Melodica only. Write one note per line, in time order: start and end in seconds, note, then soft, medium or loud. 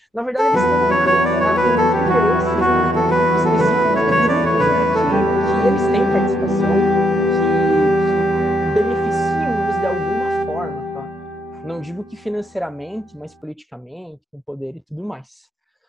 0.38 0.54 A4 medium
0.56 0.90 B4 medium
0.91 1.05 C#5 medium
1.06 1.24 C#5 loud
1.25 1.39 D5 medium
1.41 1.56 C#5 medium
1.57 1.75 B4 medium
1.77 1.92 A4 medium
1.93 2.08 G4 medium
2.09 2.40 F#4 medium
2.45 2.59 E4 medium
2.60 2.91 F#4 medium
2.95 3.10 A4 medium
3.11 3.45 B4 loud
3.45 3.60 A4 medium
3.59 3.94 B4 loud
3.96 4.09 C#5 medium
4.11 4.27 C#5 loud
4.29 4.44 D5 medium
4.46 4.61 C#5 medium
4.60 4.95 B4 medium
4.95 5.11 A4 medium
5.11 6.26 G4 medium
6.61 10.42 G4 medium